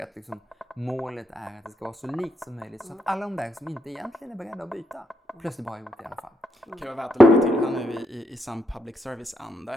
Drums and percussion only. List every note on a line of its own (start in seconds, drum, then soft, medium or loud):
0.32 closed hi-hat medium
0.51 closed hi-hat soft
0.61 closed hi-hat medium
0.71 closed hi-hat medium
0.90 closed hi-hat soft
0.99 closed hi-hat medium
1.09 closed hi-hat medium
1.47 closed hi-hat medium
1.66 closed hi-hat medium
1.85 closed hi-hat medium
2.04 closed hi-hat soft
2.09 closed hi-hat medium
2.14 closed hi-hat medium
2.19 closed hi-hat medium
2.24 closed hi-hat medium
2.42 closed hi-hat medium
2.62 closed hi-hat medium
2.80 closed hi-hat medium
3.00 closed hi-hat soft
3.06 closed hi-hat medium
3.13 closed hi-hat medium
3.38 closed hi-hat medium
3.57 closed hi-hat soft
3.67 closed hi-hat medium
3.76 closed hi-hat medium
3.95 closed hi-hat soft
4.05 closed hi-hat medium
4.15 closed hi-hat medium
4.53 closed hi-hat medium
4.72 closed hi-hat medium
4.91 closed hi-hat medium
5.10 closed hi-hat medium
5.29 closed hi-hat medium
5.48 closed hi-hat medium
5.68 closed hi-hat medium
5.87 closed hi-hat medium
5.93 closed hi-hat medium
5.99 closed hi-hat medium
6.06 closed hi-hat medium
6.12 closed hi-hat medium
6.18 closed hi-hat medium
6.44 closed hi-hat medium
6.63 closed hi-hat soft
6.73 closed hi-hat medium
6.82 closed hi-hat medium
7.01 closed hi-hat soft
7.11 closed hi-hat medium
7.20 snare loud
7.20 clap medium
7.20 closed hi-hat medium
7.59 closed hi-hat medium
7.77 closed hi-hat medium
7.97 closed hi-hat medium